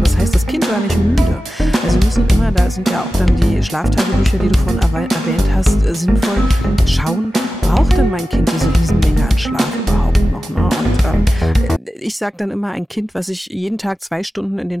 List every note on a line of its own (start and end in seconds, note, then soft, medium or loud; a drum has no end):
0.05 0.27 F1 medium
0.05 kick loud
0.05 closed hi-hat loud
0.20 0.30 A#3 medium
0.20 closed hi-hat soft
0.33 muted clean electric guitar stroke soft
0.33 kick medium
0.33 closed hi-hat medium
0.48 0.58 C4 medium
0.61 muted clean electric guitar stroke soft
0.61 snare loud
0.61 clap medium
0.61 closed hi-hat medium
0.75 0.85 A#3 medium
0.90 1.33 E1 loud
0.90 1.00 G#3 medium
0.90 closed hi-hat medium
1.18 1.28 E4 medium
1.18 kick medium
1.18 closed hi-hat medium
1.46 muted clean electric guitar stroke soft
1.46 closed hi-hat medium
1.60 1.71 E1 medium
1.60 1.70 D#4 medium
1.73 snare loud
1.73 clap medium
1.73 closed hi-hat medium
1.88 1.99 G#1 loud
1.88 1.98 B3 medium
2.02 muted clean electric guitar stroke soft
2.02 kick medium
2.02 closed hi-hat medium
2.16 2.27 E1 medium
2.16 2.26 A#3 medium
2.30 2.51 E1 medium
2.30 kick loud
2.30 closed hi-hat medium
2.57 2.68 B3 medium
2.57 kick medium
2.57 closed hi-hat medium
2.86 2.96 A#3 medium
2.86 snare loud
2.86 clap medium
2.86 closed hi-hat medium
3.14 3.36 F#1 loud
3.14 muted clean electric guitar stroke soft
3.14 closed hi-hat medium
3.28 3.38 B3 medium
3.28 kick medium
3.42 3.64 G#1 loud
3.42 3.52 G#3 medium
3.42 kick medium
3.42 closed hi-hat medium
3.70 muted clean electric guitar stroke soft
3.70 closed hi-hat medium
3.84 3.95 G#1 loud
3.84 3.94 A#3 medium
3.98 snare medium
3.98 clap medium
3.98 closed hi-hat medium
4.12 4.23 G1 medium
4.12 4.22 C4 medium
4.26 muted clean electric guitar stroke soft
4.26 kick loud
4.26 closed hi-hat medium
4.40 4.56 G1 medium
4.40 4.50 G#3 medium
4.54 4.76 F1 medium
4.54 kick loud
4.54 closed hi-hat medium
4.68 4.78 A#3 medium
4.68 closed hi-hat soft
4.82 muted clean electric guitar stroke soft
4.82 kick medium
4.82 closed hi-hat medium
4.96 5.06 C4 medium
5.10 muted clean electric guitar stroke soft
5.10 snare loud
5.10 clap medium
5.10 closed hi-hat medium
5.24 5.34 A#3 medium
5.38 5.60 G1 loud
5.38 5.48 G3 medium
5.38 closed hi-hat medium
5.66 5.88 G#1 loud
5.66 5.76 G#3 medium
5.66 kick medium
5.66 closed hi-hat medium
5.94 muted clean electric guitar stroke soft
5.94 closed hi-hat medium
6.08 6.19 G#1 medium
6.08 6.18 A#3 medium
6.22 snare loud
6.22 clap medium
6.22 closed hi-hat medium
6.36 6.47 G1 medium
6.36 6.46 C4 medium
6.50 muted clean electric guitar stroke soft
6.50 kick medium
6.50 closed hi-hat medium
6.64 6.75 G1 medium
6.64 6.74 G#3 medium
6.78 7.00 F1 medium
6.78 kick loud
6.78 closed hi-hat medium
6.93 closed hi-hat soft
7.07 7.17 A#3 medium
7.07 closed hi-hat medium
7.34 7.44 C4 medium
7.34 snare loud
7.34 clap medium
7.34 closed hi-hat medium
7.63 8.06 F#1 loud
7.63 muted clean electric guitar stroke soft
7.63 closed hi-hat medium
7.77 7.87 C#4 medium
7.77 kick medium
7.91 8.01 F#4 medium
7.91 kick loud
7.91 closed hi-hat medium
8.19 muted clean electric guitar stroke soft
8.19 closed hi-hat medium
8.33 8.44 F#1 medium
8.33 8.43 A#3 medium
8.47 snare loud
8.47 clap medium
8.47 closed hi-hat medium
8.61 8.72 F#1 loud
8.61 8.71 C4 medium
8.75 muted clean electric guitar stroke soft
8.75 kick loud
8.75 closed hi-hat medium
8.89 9.00 F1 medium
8.89 8.99 G#3 medium
9.02 9.24 F1 medium
9.02 kick loud
9.02 closed hi-hat medium
9.17 9.27 A#3 medium
9.17 closed hi-hat soft
9.31 muted clean electric guitar stroke soft
9.31 kick medium
9.31 closed hi-hat medium
9.45 9.55 C4 medium
9.59 muted clean electric guitar stroke soft
9.59 snare loud
9.59 clap medium
9.59 closed hi-hat medium
9.73 9.83 A#3 medium
9.87 10.30 E1 loud
9.87 9.97 G#3 medium
9.87 closed hi-hat medium
10.15 10.25 G#3 medium
10.15 kick medium
10.15 closed hi-hat medium
10.43 muted clean electric guitar stroke soft
10.43 closed hi-hat medium
10.57 10.68 E1 medium
10.57 10.67 A#3 medium
10.71 snare medium
10.71 clap medium
10.71 closed hi-hat medium
10.85 10.96 G#1 medium
10.85 10.95 B3 medium
10.99 muted clean electric guitar stroke soft
10.99 kick medium
10.99 closed hi-hat medium
11.14 11.24 E1 medium
11.14 11.23 G#3 medium
11.27 kick loud
11.27 closed hi-hat medium
11.42 11.52 E2 loud
11.55 11.65 A#3 medium
11.55 kick medium
11.55 closed hi-hat medium
11.69 11.77 E2 loud
11.69 closed hi-hat soft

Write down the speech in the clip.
Das heißt, das Kind war nicht müde. Also wir müssen immer, da sind ja auch dann die Schlaftagebücher, die du vorhin erwähnt hast, äh, sinnvoll schauen, braucht denn mein Kind diese Riesenmenge an Schlaf überhaupt? Überhaupt noch? Ne? Und ähm, äh, ich sage dann immer, ein Kind, was ich jeden Tag zwei Stunden in den